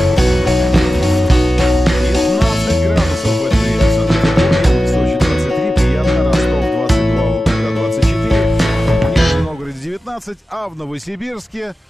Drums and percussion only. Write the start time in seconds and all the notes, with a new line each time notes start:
0.18 kick, open hi-hat
0.47 open hi-hat
0.74 kick, snare, open hi-hat
1.03 open hi-hat
1.30 kick, open hi-hat
1.58 snare, open hi-hat
1.86 snare, open hi-hat
2.15 open hi-hat
2.42 kick, open hi-hat
2.70 open hi-hat
2.97 kick, snare, open hi-hat
3.25 open hi-hat
3.53 kick, open hi-hat
3.81 kick, snare, open hi-hat
4.10 snare
4.24 snare
4.37 snare
4.51 snare
4.64 kick, closed hi-hat
5.21 kick, snare, closed hi-hat
5.77 kick, closed hi-hat
6.06 snare
6.33 snare, closed hi-hat
6.89 kick, closed hi-hat
7.46 kick, snare, closed hi-hat
8.02 kick, closed hi-hat
8.31 kick, snare
8.59 snare, closed hi-hat
8.88 high tom
9.02 floor tom
9.16 kick, crash